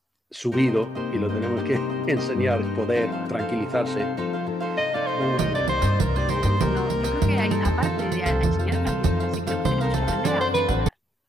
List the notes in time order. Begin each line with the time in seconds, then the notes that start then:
0.52 C3 A#3 D#4 G4 A#4 C5 D#5
0.68 A#4 C5 D#5
0.82 muted cavaquinho stroke
0.95 A#3 D#4 G4 A#4 C5 D#5
1.14 G2
1.29 A#3 D#4 G4 A#4 C5 D#5
1.42 D#4 A#4 C5 D#5
1.57 A#3 D#4 G4 A#4 C5 D#5
1.74 C3 A#3 D#4 G4 A#4 C5 D#5
1.90 A#4 C5 D#5
2.03 muted cavaquinho stroke
2.17 A#3 D#4 G4 A#4 C5 D#5
2.35 G2
2.51 A#3 D#4 G4 A#4 C5 D#5
2.64 D#4 A#4 C5 D#5
2.78 A#4 C5 D#5
2.95 F3 C4 D#4 A4 C5 F5
3.12 A4 C5 F5
3.25 muted cavaquinho stroke
3.39 C4 D#4 A4 C5 F5
3.57 C3
3.72 C4 D#4 A4 C5 F5
3.86 D#4 A4 C5 F5
3.99 C4 D#4 A4 C5 F5
4.17 F3 C4 D#4 A4 C5 F5
4.33 A4 C5 F5
4.46 C4 D#4 A4, muted cavaquinho stroke
4.60 A4 C5 F5
4.78 C3 D#5
4.94 C4 D#4 A4 C5 D5 F5
5.07 D#4 A4 C5 F5
5.21 A#3 D#4 G4 A4 C5 F5
5.38 C2 C3 D#4 A#4 C5 D#5, pandeiro
5.54 A#4 C5 D5 D#5, pandeiro
5.68 A#3 D#4 G4 C5, muted cavaquinho stroke, pandeiro
5.81 G2 A#4 C5 D#5, pandeiro
6.00 C2 G2 A#4, pandeiro
6.15 A#3 D#4 G4 A#4 C5 D5 D#5, pandeiro
6.28 D#4 A#4 C5 D#5, pandeiro
6.42 G2 A#3 D#4 G4 A#4 C5 D#5, pandeiro
6.60 C2 C3 A#3 D#4 G4 A#4 C5 D#5, pandeiro
6.76 A#4 C5 D#5, pandeiro
6.90 A#3 D#4 G4, muted cavaquinho stroke, pandeiro
7.03 A#4 C5 D#5, pandeiro
7.22 G2, pandeiro
7.37 A#3 D#4 G4 A#4 C5 D#5, pandeiro
7.50 D#4 A4 A#4 C5 D#5, pandeiro
7.64 E2 C4 D#4 A4 A#4 C5 D#5, pandeiro
7.82 F2 F3 D#4 A4 C5 F5, pandeiro
7.98 A4 C5 F5, pandeiro
8.12 muted cavaquinho stroke, pandeiro
8.25 C2 C4 D#4 A4 C5 F5, pandeiro
8.43 F2 C3, pandeiro
8.59 A4 C5 F5, pandeiro
8.72 C4 D#4 A4 C5 F5, pandeiro
8.86 C2 A4 C5 F5, pandeiro
9.03 F2 F3 C4 D#4 A4 C5 F5, pandeiro
9.20 A4 C5 F5, pandeiro
9.33 muted cavaquinho stroke, pandeiro
9.47 C4 D#4 A4 C5 F5, pandeiro
9.64 C2 C3 C5, pandeiro
9.80 A4 A#4 C5 F5, pandeiro
9.93 C4 D#4 A4 C5 F5, pandeiro
10.07 F2 A4 C5 F5, pandeiro
10.25 F#2 F#3 C4 D4 A4 C5 D5 F#5, pandeiro
10.41 C5 D5 F#5, pandeiro
10.54 B4, muted cavaquinho stroke, pandeiro
10.68 A1 C4 D4 A4 C5 D5 F#5, pandeiro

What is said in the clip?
subido y lo tenemos que enseñar, poder Wow. tranquilizarse, Uf, no, yo creo que hay, aparte de a- a enseñar a tranquilizarse, creo que tenemos que aprender a aceptar.